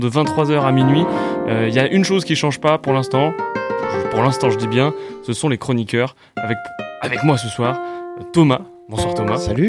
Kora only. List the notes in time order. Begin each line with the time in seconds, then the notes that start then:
0.25 D#4
0.61 F4
0.80 D3 D#4
0.87 D#3
0.91 F3 G3
0.99 A3 A#3
1.05 C4 D4
1.12 D#4 F4
2.87 G4
3.14 A4
3.39 A#4
3.55 C5
3.70 A#4
3.83 A4
3.94 G4
4.05 A4
4.16 G4
4.29 A4
4.44 G4
4.62 A4
6.37 F5
6.79 D#5
7.16 F5
7.64 F4
8.98 F3
9.18 A4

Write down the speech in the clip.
de 23h à minuit, il y a une chose qui change pas pour l'instant, pour l'instant je dis bien, ce sont les chroniqueurs. Avec, moi ce soir, Thomas. Bonsoir Thomas, Salut